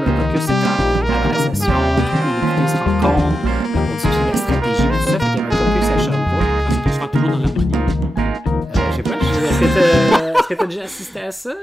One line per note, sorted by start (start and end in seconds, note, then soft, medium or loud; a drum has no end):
0.00 0.49 D#3 medium
0.00 0.47 D#4 medium
0.06 0.30 C#2 medium
0.06 0.18 C#3 medium
0.06 0.46 F3 medium
0.06 0.46 A#3 medium
0.06 0.25 C#4 soft
0.06 0.46 D#4 medium
0.06 0.24 F4 soft
0.06 0.46 G4 medium
0.06 0.24 C5 medium
0.06 snare soft
0.06 high conga medium
0.20 0.33 D#3 medium
0.20 closed hi-hat medium
0.35 0.47 D#3 medium
0.35 snare medium
0.47 0.62 C3 loud
0.47 1.09 G3 medium
0.47 0.73 G3 medium
0.47 1.04 G4 loud
0.47 closed hi-hat medium
0.47 high conga soft
0.64 0.83 C#4 soft
0.64 0.83 F4 soft
0.64 0.83 C5 soft
0.64 closed hi-hat soft
0.64 high conga loud
0.78 1.26 A#1 medium
0.78 1.04 F3 loud
0.78 1.04 A#3 medium
0.78 1.04 D#4 medium
0.78 1.04 G4 loud
0.78 kick medium
0.78 snare medium
0.78 closed hi-hat medium
0.95 muted clean electric guitar stroke medium
0.95 snare soft
0.95 low conga medium
1.02 1.32 A#4 loud
1.07 1.27 G3 medium
1.07 1.35 A#3 medium
1.07 1.28 C#4 medium
1.07 1.28 F4 medium
1.07 1.28 C5 medium
1.07 closed hi-hat medium
1.07 high conga medium
1.24 1.48 D#3 medium
1.24 1.36 D#3 medium
1.24 1.88 F3 medium
1.24 1.88 A#3 medium
1.24 1.89 D#4 medium
1.24 1.89 G4 medium
1.24 snare soft
1.24 high conga medium
1.32 1.50 A#3 medium
1.32 1.47 A#4 loud
1.37 1.62 C#3 medium
1.37 closed hi-hat medium
1.53 1.64 G2 medium
1.53 closed hi-hat soft
1.62 2.24 G4 loud
1.66 2.04 D#2 medium
1.66 2.27 G3 medium
1.66 1.87 G3 medium
1.66 1.87 C#4 medium
1.66 1.87 F4 medium
1.66 1.87 C5 medium
1.66 kick medium
1.66 closed hi-hat medium
1.66 high conga soft
1.66 low conga medium
1.97 2.21 C3 medium
1.97 2.61 C4 loud
1.97 snare medium
1.97 closed hi-hat medium
1.97 high conga loud
2.13 2.24 D#3 loud
2.13 2.31 C#4 soft
2.13 2.31 F4 soft
2.13 2.30 C5 medium
2.13 snare medium
2.22 3.74 F3 medium
2.22 3.72 F4 medium
2.27 closed hi-hat medium
2.27 high conga soft
2.42 2.77 D#3 medium
2.42 2.53 D#3 medium
2.42 2.60 C#4 medium
2.42 2.60 F4 soft
2.42 2.60 C5 medium
2.42 high conga medium
2.57 2.80 D#3 medium
2.57 2.81 F3 medium
2.57 2.87 G3 medium
2.57 2.81 A#3 medium
2.57 2.82 D#4 medium
2.57 2.81 G4 medium
2.57 closed hi-hat soft
2.57 high conga medium
2.74 snare medium
2.86 3.32 D#2 loud
2.86 3.09 G3 medium
2.86 3.01 A#3 medium
2.86 closed hi-hat medium
2.86 high conga soft
3.02 3.41 F3 medium
3.02 3.19 A#3 loud
3.02 3.41 A#3 medium
3.02 3.20 C#4 soft
3.02 3.41 D#4 medium
3.02 3.19 F4 medium
3.02 3.41 G4 loud
3.02 3.19 C5 medium
3.02 snare soft
3.02 closed hi-hat soft
3.02 high conga loud
3.15 3.38 D#3 medium
3.15 3.50 C4 loud
3.15 kick medium
3.15 snare medium
3.15 closed hi-hat soft
3.31 snare soft
3.31 low conga medium
3.44 3.57 A#1 loud
3.44 3.64 G3 medium
3.44 3.64 C#4 medium
3.44 3.64 F4 medium
3.44 3.64 C5 medium
3.44 closed hi-hat medium
3.44 high conga medium
3.48 3.62 A#3 loud
3.60 snare soft
3.60 high conga medium
3.64 4.77 A#3 loud
3.74 3.87 D#2 loud
3.74 3.97 D#3 medium
3.74 3.92 F3 medium
3.74 3.92 A#3 medium
3.74 3.92 D#4 medium
3.74 3.93 G4 loud
3.74 closed hi-hat medium
3.90 muted fingered electric bass stroke soft
3.90 closed hi-hat soft
4.04 4.28 C#2 loud
4.04 4.26 D#3 medium
4.04 4.45 F3 medium
4.04 4.23 G#3 medium
4.04 4.36 G#3 medium
4.04 4.46 A#3 medium
4.04 4.23 D#4 medium
4.04 4.45 D#4 medium
4.04 4.23 F4 medium
4.04 4.33 G#4 loud
4.04 4.46 G#4 medium
4.04 4.23 A#4 medium
4.04 kick loud
4.04 snare soft
4.04 closed hi-hat medium
4.04 high conga soft
4.04 low conga medium
4.32 4.62 G3 medium
4.32 4.61 G4 medium
4.32 muted fingered electric bass stroke soft
4.32 closed hi-hat medium
4.32 high conga medium
4.36 snare medium
4.48 4.60 C#2 medium
4.48 4.72 C3 medium
4.48 4.67 D#4 soft
4.48 4.67 F4 medium
4.48 4.67 A#4 medium
4.48 snare medium
4.48 closed hi-hat soft
4.62 4.93 A#3 medium
4.62 4.92 A#4 loud
4.62 closed hi-hat medium
4.62 high conga soft
4.78 5.02 A#1 medium
4.78 4.90 C#3 medium
4.78 5.18 F3 medium
4.78 5.18 A#3 medium
4.78 5.18 D#4 medium
4.78 4.97 D#4 soft
4.78 4.97 F4 medium
4.78 5.18 G#4 medium
4.78 4.96 A#4 medium
4.78 snare soft
4.78 high conga medium
4.90 5.05 D#3 medium
4.90 5.05 C4 medium
4.90 5.06 C5 loud
4.90 closed hi-hat medium
5.06 5.19 D#3 medium
5.06 5.13 C4 medium
5.06 5.13 C5 loud
5.06 low conga medium
5.10 snare medium
5.20 5.34 A#2 loud
5.20 5.35 A#3 medium
5.20 5.34 A#4 loud
5.20 muted clean electric guitar stroke loud
5.20 high conga soft
5.24 closed hi-hat medium
5.37 5.56 D#4 soft
5.37 5.55 F4 soft
5.37 5.55 A#4 medium
5.37 closed hi-hat soft
5.37 high conga loud
5.50 5.99 G#1 medium
5.50 5.76 F3 loud
5.50 6.06 G#3 loud
5.50 5.76 A#3 medium
5.50 5.76 D#4 medium
5.50 6.06 G#4 loud
5.50 5.76 G#4 loud
5.50 kick medium
5.50 snare medium
5.50 closed hi-hat medium
5.67 5.89 G#3 medium
5.67 low conga medium
5.81 6.00 G#3 medium
5.81 6.00 D#4 medium
5.81 6.00 F4 medium
5.81 6.00 A#4 medium
5.81 closed hi-hat medium
5.81 high conga medium
5.95 6.21 C#3 medium
5.95 6.06 D#3 medium
5.95 6.60 F3 medium
5.95 6.60 A#3 medium
5.95 6.60 D#4 medium
5.95 6.60 G#4 medium
5.95 high conga medium
6.09 6.32 C#3 medium
6.09 7.24 G#3 medium
6.09 7.25 G#4 loud
6.09 closed hi-hat medium
6.26 6.37 F2 medium
6.26 closed hi-hat soft
6.39 6.76 C#2 medium
6.39 6.58 G#3 medium
6.39 6.59 D#4 medium
6.39 6.59 F4 medium
6.39 6.59 A#4 medium
6.39 kick medium
6.39 snare soft
6.39 closed hi-hat medium
6.39 high conga soft
6.39 low conga medium
6.68 6.91 C3 medium
6.68 snare medium
6.68 closed hi-hat soft
6.68 high conga medium
6.86 6.96 C#3 loud
6.86 7.03 D#4 soft
6.86 7.03 F4 medium
6.86 7.03 A#4 medium
6.86 kick medium
6.86 snare medium
7.00 closed hi-hat medium
7.00 high conga soft
7.13 7.48 C#3 medium
7.13 7.25 D#3 medium
7.13 7.33 D#4 soft
7.13 7.32 F4 soft
7.13 7.32 A#4 medium
7.13 snare soft
7.13 high conga medium
7.28 7.51 D#3 medium
7.28 7.52 F3 medium
7.28 7.53 A#3 medium
7.28 7.53 D#4 medium
7.28 7.53 G#4 medium
7.28 open hi-hat medium
7.44 kick medium
7.44 snare medium
7.56 8.05 C#2 loud
7.56 7.79 F3 medium
7.56 kick medium
7.56 closed hi-hat medium
7.56 high conga soft
7.73 8.13 F3 loud
7.73 8.12 A#3 medium
7.73 8.12 D#4 medium
7.73 7.91 D#4 soft
7.73 7.91 F4 soft
7.73 8.13 A#4 medium
7.73 7.91 A#4 medium
7.73 closed hi-hat soft
7.73 high conga loud
7.87 8.10 D#3 medium
7.87 kick medium
7.87 snare medium
7.87 closed hi-hat soft
8.02 low conga medium
8.16 8.29 G#1 loud
8.16 8.35 G#3 medium
8.16 8.36 D#4 medium
8.16 8.36 F4 medium
8.16 8.36 A#4 medium
8.16 8.44 G#5 medium
8.16 closed hi-hat medium
8.16 high conga medium
8.34 snare soft
8.46 8.59 C#2 medium
8.46 8.69 D#3 medium
8.46 8.63 F3 medium
8.46 8.63 A#3 medium
8.46 8.63 D#4 medium
8.46 8.63 A#4 loud
8.46 8.74 D#5 medium
8.46 closed hi-hat medium
8.62 closed hi-hat soft
8.74 8.99 D#2 loud
8.74 9.16 F3 medium
8.74 8.94 G3 medium
8.74 9.16 A#3 medium
8.74 8.90 A#3 medium
8.74 8.94 C#4 medium
8.74 9.16 D#4 medium
8.74 8.95 F4 medium
8.74 9.16 G4 medium
8.74 8.90 A#4 medium
8.74 8.95 C5 medium
8.74 muted clean electric guitar stroke medium
8.74 kick medium
8.74 closed hi-hat medium
8.74 high conga soft
8.74 low conga medium
8.74 shekere medium
9.05 9.60 A#3 medium
9.05 9.61 A#4 medium
9.05 muted fingered electric bass stroke soft
9.05 snare medium
9.05 closed hi-hat medium
9.05 high conga medium
9.05 shekere soft
9.20 9.32 D#2 medium
9.20 9.43 C3 medium
9.20 9.38 C#4 soft
9.20 9.38 F4 soft
9.20 9.38 C5 medium
9.20 snare medium
9.20 closed hi-hat soft
9.33 closed hi-hat medium
9.33 high conga soft
9.33 shekere medium
9.50 9.73 C#2 medium
9.50 9.61 C#3 medium
9.50 9.89 F3 medium
9.50 9.89 A#3 medium
9.50 9.68 C#4 soft
9.50 9.89 D#4 medium
9.50 9.68 F4 soft
9.50 9.89 G4 medium
9.50 9.67 C5 medium
9.50 high conga medium
9.62 9.76 D#3 medium
9.62 10.20 C4 medium
9.62 10.20 C5 loud
9.62 closed hi-hat medium
9.62 high conga medium
9.62 shekere soft
9.80 9.91 D#3 medium
9.80 snare medium
9.93 10.06 C3 loud
9.93 10.16 G3 loud
9.93 closed hi-hat medium
9.93 high conga soft
9.93 shekere medium
10.08 10.20 C#4 soft
10.08 10.20 F4 soft
10.08 10.20 C5 soft
10.08 snare soft
10.08 closed hi-hat soft
10.08 high conga loud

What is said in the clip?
là, un caucus, c'est quand, avant la session, tous les députés se rencontrent euh, pour discuter de la stratégie, puis tout ça. Fait qu'il y avait un caucus à Sherbrooke. Ah, ça doit se faire toujours dans l'harmonie? Euh, je sais pas, est-ce que t'as t'as déjà assisté à ça?